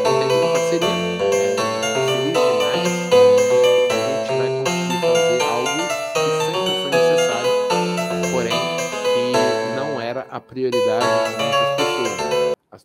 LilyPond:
<<
  \new Staff \with { instrumentName = "Harpsichord" } { \time 6/8 \key a \minor \tempo 4. = 78 a'8 b'8 c''8 d''4 c''8 | a'8 f''8 d''8 e''8 d''8 c''8 | b'8 c''8 d''8 e''4 r8 | c''8 a''8 f''8 g''8 f''8 e''8 |
dis''8 a''8 fis''8 gis''8 f''8 b'8 | a'8 e''8 c''8 d''8 c''8 b'8 | a'4. r4 b'8 | <cis' e' a'>8 e''16 d''16 cis''8 <f' a' d''>8 c''16 a'16 b'8 | }
  \new Staff \with { instrumentName = "Harpsichord" } { \clef bass \time 6/8 \key a \minor << { a4. a4. | a4. b4. | b4. c'4. | c'4. d'4. |
bis4. b4. | d'4. b4. | r2. | r2. | } \\ { c8. e8. f,8. g,8. | a,8. c8. d8. f8. | gis,8. b,8. a,8. c8. | f8. e8. d8. d'8. |
dis8. fis8. e8. gis8. | f8. f,8. e8. gis8. | <a, c' e'>4. r4. | a,8. cis8. d8. d,8. | } >> }
>>